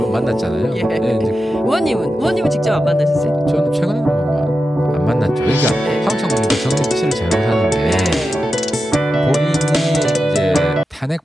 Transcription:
Already playing: A3 E4 F#4 C#5 E5
0.02 B4
0.21 A3 E4 F#4 C#5
0.32 A4
0.42 F#4
0.63 B4
0.82 A3 E4 F#4 A4 C#5
1.03 C#5
1.23 A4
1.52 A3 E4 F#4 C#5
1.64 G4
1.83 A3 E4 F#4 C#5
1.94 A4
2.04 B4
2.23 A3 E4 F#4 A4 C#5
2.44 D3 D4 F#4 B4 D5
2.65 E5
2.74 D3 D4 F#4 B4
2.85 D5
3.15 D3 D4 F#4 B4
3.26 E5
3.45 D3 D4 F#4 B4
3.56 D5
3.66 B4
3.87 E5
4.05 D3 D4 F#4 B4 D5
4.27 E5
4.47 B4
4.76 D3 D4 F#4 B4
4.88 A4, reverse cymbal
5.07 D3 D4 F#4 B4
5.19 B4
5.29 F#4
5.48 D3 D4 F#4 B4
5.68 A3 E4 F#4 A4 C#5, closed hi-hat
5.90 B4
6.10 A4, closed hi-hat
6.29 A3 E4 F#4 C#5, closed hi-hat
6.37 closed hi-hat
6.43 closed hi-hat
6.50 B4, snare, closed hi-hat
6.69 A3 E4 F#4 C#5, closed hi-hat
6.77 A4, closed hi-hat
6.84 closed hi-hat
6.91 F#4, closed hi-hat
7.11 B4, closed hi-hat
7.30 A3 E4 F#4 A4 C#5, closed hi-hat
7.52 C#5
7.61 A3 E4 F#4 C#5
7.72 A4, closed hi-hat
7.91 A3 E4 F#4 C#5, closed hi-hat
7.99 closed hi-hat
8.06 closed hi-hat
8.12 G4, snare, closed hi-hat
8.31 A3 E4 F#4 C#5, closed hi-hat
8.43 A4
8.53 B4, closed hi-hat
8.58 closed hi-hat
8.63 closed hi-hat
8.68 closed hi-hat
8.73 A4, open hi-hat
8.92 D3 D4 F#4 B4 D5, closed hi-hat
9.14 E5
9.34 D5, closed hi-hat
9.53 D3 D4 F#4 B4, closed hi-hat
9.61 closed hi-hat
9.68 closed hi-hat
9.74 E5, snare, closed hi-hat
9.93 D3 D4 F#4 B4, closed hi-hat
10.02 D5, closed hi-hat
10.08 closed hi-hat
10.15 B4, closed hi-hat
10.35 E5, closed hi-hat
10.54 D3 D4 F#4 B4 D5, closed hi-hat
10.76 E5

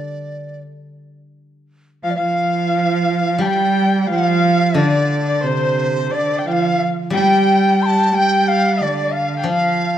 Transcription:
Already playing: D3 D5
2.03 F3 F5
2.11 D5
2.16 F3 F5
3.38 G3 G5 A5
3.46 G5
4.01 G5
4.07 F3 F5
4.11 F5
4.74 D3 D5
4.79 D5
5.27 D5
5.43 C3 C5
5.47 C5
5.94 C5
6.11 D3 D5
6.39 G5
6.45 F3 F5 G5
6.53 F5
7.10 G3 G5
7.16 G5
7.82 A5 C6
8.13 G3 G5
8.48 F5
8.79 D3 D5
9.11 F5
9.39 G5
9.44 F3 F5
9.48 F5

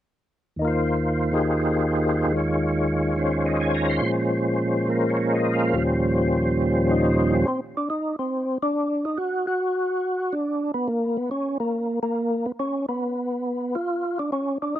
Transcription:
0.56 D#2 D#3
0.62 A#3 F4
0.68 C5
1.31 D#3 D#4 G4 G#4
2.25 D#2 D#3
2.31 G#3 F4
2.37 C#5
3.16 D#3 C#4 C5
3.46 D#5
3.61 G#5
3.74 A#5
3.89 C6
4.01 A#2 F3 G#3
4.05 C#4 C5
4.87 F3 A#3 A#4
5.10 C#5
5.32 D#5
5.54 F5
5.72 D#2 A#2 F3 G3 C#4
5.77 C5
6.91 D#4
7.34 C#4
7.48 C4
7.77 D4
7.90 D#4
8.19 C4
8.63 D4
9.05 D#4
9.18 F#4
9.47 F#4
10.33 D4
10.74 B3
10.88 A#3
11.17 B3
11.31 C#4
11.60 A#3
12.03 A#3
12.46 B3
12.59 C#4
12.89 B3
13.75 F4
14.19 D4
14.32 C#4
14.62 D4
14.76 D#4

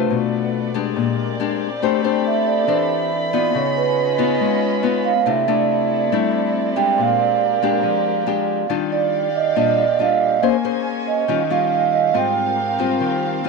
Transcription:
Already playing: A3 D4 F4 B4 C5
0.10 B2 B3 A4 D5
0.74 G#3 D4 G4
0.96 A#2 C4 G4 A#4
1.40 G#3 D4 G4
1.82 A3 D4 G4 A4 C5 B5
2.04 D4 G4 C5
2.27 E5
2.47 D5
2.67 E3 D4 G4 C5
3.33 B3 D#4 F4 D5
3.55 C#3 C#4 F4 C#5 D#5
3.77 B4
4.18 B3 D#4 F4
4.41 G#3
4.83 B3 D#4 F4
5.05 F5
5.25 C3 A3 C4 D4 E4 A4 D5 E5
5.48 A3 D4 E4 D5
6.12 G3 A3 D4 E4
6.76 G#3 D4 G4 G5
6.98 A#2 G4 A#4 F5
7.20 D5
7.63 G#3 D4 G4
7.83 F3
8.27 G#3 D4 G4
8.69 D#3 G3 D4 F4 G4 D5 F5
8.92 D5
9.36 D#5
9.56 A#2 G3 D4 F4 D#5
9.78 D5
9.99 G3 D4 F4 F5
10.42 A#3 C#4 G#4 A#4 C5 G#5
10.65 C#4 G#4 C5
11.07 D#5
11.28 D#3 G3 C#4 F4 G4 D#5 F5
11.50 G3 C#4 F4 F5
11.74 F5
11.93 D#5
12.14 G#2 G3 C4 F4 G4 A#4 G5
12.79 G3 C4 F4
13.00 D#3
13.44 G3 C4

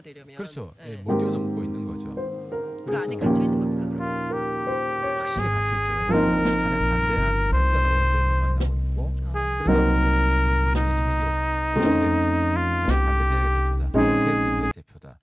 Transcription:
1.08 G#2 D#3 A#3 C4 G4
2.17 C5
2.52 A#4
2.88 G#4
3.21 D#2 A#2 F3 A#3
3.25 C#4 G4
4.00 F4
4.30 G4 A#4
4.67 C5
5.03 C#5
5.36 G#1 G#4, brush sweep, snare
6.09 F3 A#3 C4 A#4
6.14 D#4
6.45 brush sweep, snare, hi-hat pedal
6.80 A#1
7.16 G1
7.51 C2 C5, brush sweep
8.60 brush sweep, snare, hi-hat pedal
9.35 G#4
9.66 C2 F#3 A#3 C4 D#4 A#4, brush sweep
10.75 D#4, brush sweep, snare, hi-hat pedal
11.76 A3 C4
11.80 F2 C#4, brush sweep, snare
11.86 D#4
12.56 F4
12.88 C2 G4, brush sweep, snare, hi-hat pedal
13.94 A#1 G#3 C4 C#4 D#4 G#4, brush sweep
14.61 G#4

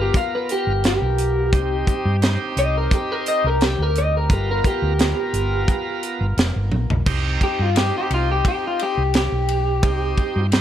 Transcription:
Already playing: B3 F4 A#4
0.01 G4
0.14 F5, kick, closed hi-hat
0.35 B4
0.49 G4, closed hi-hat
0.67 G1
0.84 G4, snare, closed hi-hat
1.02 B1
1.18 closed hi-hat
1.52 C2 C4 D#4 G4, kick, closed hi-hat
1.87 kick, closed hi-hat
2.05 G2
2.22 C4 D#4 G4, snare, closed hi-hat
2.57 C2 D#5, closed hi-hat
2.77 A#4
2.91 G4, kick, closed hi-hat
3.12 A#4
3.26 D#5, closed hi-hat
3.44 C2 A#4
3.61 G4, snare, closed hi-hat
3.79 D2 A#4
3.95 D#5, closed hi-hat
4.17 A#4
4.29 G1 B3 F4 G4 A#4, kick, closed hi-hat
4.51 A#4
4.64 G4, kick, closed hi-hat
4.82 D2
4.99 B3 F4 A#4, snare, closed hi-hat
5.33 G1, closed hi-hat
5.68 kick, closed hi-hat
6.03 closed hi-hat
6.21 G1
6.37 F1, snare, closed hi-hat
6.56 G1
6.72 A#1, high tom
6.90 B1, floor tom
7.06 C2 C4 D#4 G4, kick, crash
7.41 G4, kick, ride
7.59 G2 F4
7.75 C4 D#4 G4, snare, ride
7.98 G4
8.10 C2 F4, ride
8.32 G4
8.45 G4, kick, ride
8.67 F4
8.79 G4, ride
8.97 C2
9.14 G4, snare, ride
9.32 B1
9.48 ride
9.82 C2 C4 D#4 G4, kick, ride
10.18 kick, ride
10.36 G2
10.52 C4 D#4 G4, snare, ride

